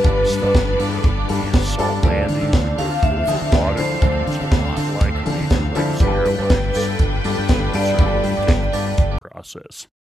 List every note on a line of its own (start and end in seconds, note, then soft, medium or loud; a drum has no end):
0.00 0.03 G3 medium
0.00 1.99 G3 medium
0.00 0.94 G3 medium
0.00 0.04 B3 medium
0.00 1.99 B3 medium
0.00 0.95 B3 medium
0.00 0.27 B3 medium
0.00 0.04 D4 medium
0.00 5.96 D4 medium
0.00 0.04 F4 medium
0.00 2.06 G4 soft
0.00 0.05 A4 medium
0.00 1.99 A4 medium
0.00 0.76 B4 loud
0.00 1.99 B4 medium
0.00 1.99 D5 medium
0.04 0.24 G1 loud
0.04 0.95 D4 medium
0.04 0.27 F4 medium
0.04 0.95 F4 medium
0.04 2.02 G4 medium
0.04 0.28 A4 medium
0.04 0.95 A4 medium
0.04 0.28 D5 medium
0.04 kick loud
0.04 closed hi-hat medium
0.29 0.40 G2 loud
0.29 muted clean electric guitar stroke soft
0.29 open hi-hat medium
0.43 0.52 G2 loud
0.43 0.58 B3 medium
0.43 0.57 F4 medium
0.43 0.57 A4 medium
0.43 0.57 D5 medium
0.55 0.74 G1 loud
0.55 kick loud
0.55 snare loud
0.55 closed hi-hat medium
0.68 muted clean electric guitar stroke soft
0.79 0.98 G2 loud
0.79 0.99 B3 medium
0.79 0.93 F4 medium
0.79 0.92 A4 medium
0.79 0.92 D5 medium
0.79 open hi-hat medium
0.93 muted clean electric guitar stroke soft
1.04 1.23 G1 medium
1.04 muted clean electric guitar stroke soft
1.04 kick loud
1.04 closed hi-hat medium
1.18 1.27 B3 medium
1.18 1.28 F4 medium
1.18 1.28 A4 medium
1.18 1.28 D5 medium
1.28 1.40 G2 loud
1.28 1.74 G3 medium
1.28 1.74 B3 medium
1.28 1.74 D4 medium
1.28 1.74 F4 medium
1.28 1.75 A4 medium
1.28 muted clean electric guitar stroke soft
1.28 open hi-hat medium
1.42 1.52 G2 medium
1.42 muted clean electric guitar stroke soft
1.53 1.73 G1 loud
1.53 muted clean electric guitar stroke soft
1.53 kick loud
1.53 snare loud
1.53 closed hi-hat medium
1.67 1.78 B3 medium
1.67 1.78 F4 medium
1.67 1.78 A4 medium
1.67 1.79 D5 medium
1.78 1.98 G2 loud
1.78 2.01 G3 medium
1.78 2.01 B3 medium
1.78 1.95 B3 soft
1.78 2.01 D4 medium
1.78 1.92 F4 medium
1.78 2.02 F4 medium
1.78 1.92 A4 medium
1.78 2.02 A4 loud
1.78 1.91 D5 medium
1.78 open hi-hat medium
1.92 muted clean electric guitar stroke soft
2.02 2.22 D2 loud
2.02 5.97 D3 medium
2.02 2.94 E3 medium
2.02 2.93 F3 medium
2.02 2.94 C4 medium
2.02 2.26 C4 medium
2.02 5.97 C4 medium
2.02 2.94 D4 medium
2.02 2.27 F4 medium
2.02 2.27 A4 medium
2.02 5.97 A4 medium
2.02 2.94 A4 medium
2.02 2.75 D5 loud
2.02 2.27 E5 medium
2.02 5.97 F5 medium
2.02 kick loud
2.02 closed hi-hat medium
2.27 2.39 D3 loud
2.27 muted clean electric guitar stroke soft
2.27 open hi-hat medium
2.41 2.51 D3 loud
2.41 2.52 C4 soft
2.41 2.52 F4 medium
2.41 2.52 A4 medium
2.41 2.52 E5 medium
2.53 2.72 D2 loud
2.53 muted clean electric guitar stroke soft
2.53 kick loud
2.53 snare loud
2.53 closed hi-hat medium
2.67 muted clean electric guitar stroke soft
2.78 2.97 D3 medium
2.78 2.91 C4 medium
2.78 2.91 F4 medium
2.78 2.91 A4 medium
2.78 2.91 E5 medium
2.78 3.04 F5 loud
2.78 open hi-hat medium
2.91 3.06 C4 soft
2.91 3.06 F4 medium
2.91 3.06 A4 medium
2.91 3.05 F5 medium
3.03 3.22 D2 loud
3.03 3.54 E5 loud
3.03 kick loud
3.03 closed hi-hat medium
3.16 muted clean electric guitar stroke soft
3.27 3.38 D3 loud
3.27 3.73 E3 soft
3.27 3.72 F3 medium
3.27 3.48 C4 medium
3.27 3.73 C4 medium
3.27 3.73 D4 medium
3.27 3.40 F4 medium
3.27 3.40 A4 medium
3.27 3.73 A4 medium
3.27 3.39 E5 medium
3.27 open hi-hat medium
3.41 3.50 D3 medium
3.41 muted clean electric guitar stroke medium
3.51 3.71 D2 loud
3.51 3.76 D5 medium
3.51 muted clean electric guitar stroke soft
3.51 kick loud
3.51 snare loud
3.51 closed hi-hat medium
3.65 3.75 C4 medium
3.65 3.75 F4 medium
3.65 3.75 A4 medium
3.65 3.76 E5 medium
3.76 3.97 D3 loud
3.76 3.99 F3 medium
3.76 3.99 C4 medium
3.76 4.00 D4 medium
3.76 4.00 E4 medium
3.76 4.00 A4 medium
3.76 4.24 C5 medium
3.76 muted clean electric guitar stroke soft
3.76 open hi-hat medium
3.90 muted clean electric guitar stroke soft
4.01 4.21 D2 medium
4.01 4.92 E3 medium
4.01 4.92 F3 medium
4.01 4.25 C4 medium
4.01 4.92 C4 medium
4.01 4.92 D4 medium
4.01 4.25 F4 medium
4.01 4.25 A4 medium
4.01 4.93 A4 medium
4.01 4.25 E5 medium
4.01 kick loud
4.01 closed hi-hat medium
4.27 4.38 D3 loud
4.27 muted clean electric guitar stroke soft
4.27 open hi-hat medium
4.40 4.49 D3 medium
4.40 4.55 C4 soft
4.40 4.55 F4 medium
4.40 4.55 A4 medium
4.40 4.54 E5 medium
4.52 4.71 D2 loud
4.52 kick loud
4.52 snare loud
4.52 closed hi-hat medium
4.65 muted clean electric guitar stroke soft
4.76 4.96 D3 loud
4.76 4.96 C4 medium
4.76 4.89 F4 medium
4.76 4.89 A4 medium
4.76 4.89 E5 medium
4.76 open hi-hat medium
4.90 muted clean electric guitar stroke soft
5.00 5.20 D2 medium
5.00 muted clean electric guitar stroke soft
5.00 kick loud
5.00 closed hi-hat medium
5.15 5.25 C4 medium
5.15 5.25 F4 medium
5.15 5.25 A4 medium
5.15 5.26 E5 medium
5.25 5.37 D3 loud
5.25 5.71 E3 medium
5.25 5.71 F3 medium
5.25 5.71 C4 medium
5.25 5.71 D4 medium
5.25 5.72 A4 medium
5.25 muted clean electric guitar stroke soft
5.25 open hi-hat medium
5.39 5.49 D3 medium
5.39 muted clean electric guitar stroke soft
5.50 5.70 D2 medium
5.50 kick loud
5.50 snare loud
5.50 closed hi-hat medium
5.65 muted clean electric guitar stroke soft
5.75 5.95 D3 medium
5.75 5.98 F3 medium
5.75 5.95 C4 medium
5.75 5.98 C4 medium
5.75 5.98 D4 medium
5.75 5.99 E4 medium
5.75 5.89 F4 medium
5.75 5.88 A4 medium
5.75 5.99 A4 loud
5.75 5.88 E5 medium
5.75 open hi-hat medium
5.89 muted clean electric guitar stroke soft
6.00 6.19 G1 medium
6.00 6.91 G3 medium
6.00 9.19 G3 medium
6.00 6.23 B3 medium
6.00 6.91 B3 medium
6.00 9.19 D4 medium
6.00 6.91 D4 medium
6.00 6.23 F4 medium
6.00 6.91 F4 medium
6.00 9.19 F4 medium
6.00 6.08 G4 medium
6.00 6.23 A4 medium
6.00 9.19 A4 medium
6.00 9.19 B4 medium
6.00 6.78 B4 medium
6.00 6.24 D5 medium
6.00 9.19 G5 medium
6.00 kick loud
6.00 closed hi-hat medium
6.08 6.94 A4 medium
6.24 6.36 G2 loud
6.24 muted clean electric guitar stroke soft
6.24 open hi-hat medium
6.39 6.47 G2 medium
6.39 6.48 B3 medium
6.39 6.48 F4 medium
6.39 6.49 A4 medium
6.39 6.49 D5 medium
6.49 6.69 G1 loud
6.49 muted clean electric guitar stroke soft
6.49 kick loud
6.49 snare loud
6.49 closed hi-hat medium
6.64 muted clean electric guitar stroke soft
6.75 6.94 G2 loud
6.75 6.88 B3 medium
6.75 6.88 F4 medium
6.75 6.87 A4 medium
6.75 7.71 A4 medium
6.75 6.88 D5 medium
6.75 open hi-hat medium
6.88 7.03 B3 medium
6.88 7.03 F4 medium
6.88 7.02 A4 medium
6.88 7.02 E5 medium
6.99 7.19 G1 medium
6.99 kick medium
6.99 closed hi-hat medium
7.13 muted clean electric guitar stroke soft
7.24 7.35 G2 medium
7.24 7.69 G3 medium
7.24 7.69 B3 medium
7.24 7.44 B3 medium
7.24 7.70 D4 medium
7.24 7.38 F4 medium
7.24 7.70 F4 medium
7.24 7.38 A4 medium
7.24 7.70 A4 medium
7.24 7.37 D5 medium
7.24 open hi-hat medium
7.38 7.51 G2 medium
7.38 muted clean electric guitar stroke soft
7.49 7.68 G1 medium
7.49 muted clean electric guitar stroke soft
7.49 kick loud
7.49 snare loud
7.49 closed hi-hat medium
7.64 7.74 B3 medium
7.64 7.74 F4 medium
7.64 7.74 A4 medium
7.64 7.74 D5 medium
7.73 7.93 G2 loud
7.73 7.97 G3 medium
7.73 7.97 B3 medium
7.73 7.97 D4 medium
7.73 7.97 F4 medium
7.73 7.97 A4 medium
7.73 9.19 D5 loud
7.73 muted clean electric guitar stroke soft
7.73 open hi-hat medium
7.89 muted clean electric guitar stroke soft
7.99 8.18 G1 loud
7.99 8.89 G3 medium
7.99 8.89 B3 medium
7.99 8.22 B3 medium
7.99 8.90 D4 medium
7.99 8.23 F4 medium
7.99 8.90 F4 medium
7.99 8.06 G4 medium
7.99 8.23 A4 medium
7.99 8.23 D5 medium
7.99 kick loud
7.99 closed hi-hat medium
8.06 8.93 A4 medium
8.24 8.35 G2 medium
8.24 muted clean electric guitar stroke soft
8.24 open hi-hat medium
8.37 8.46 G2 medium
8.37 8.51 B3 medium
8.37 8.51 F4 medium
8.37 8.51 A4 medium
8.37 8.51 D5 medium
8.48 8.68 G1 loud
8.48 kick loud
8.48 snare loud
8.48 closed hi-hat medium
8.62 muted clean electric guitar stroke soft
8.72 8.92 G2 medium
8.72 8.93 B3 medium
8.72 8.87 F4 medium
8.72 8.87 A4 medium
8.72 8.86 D5 medium
8.72 open hi-hat medium
8.87 muted clean electric guitar stroke soft
8.97 9.17 G1 loud
8.97 muted clean electric guitar stroke soft
8.97 kick loud
8.97 closed hi-hat medium
9.11 9.19 B3 medium
9.11 9.19 F4 medium
9.11 9.19 A4 medium
9.11 9.19 D5 medium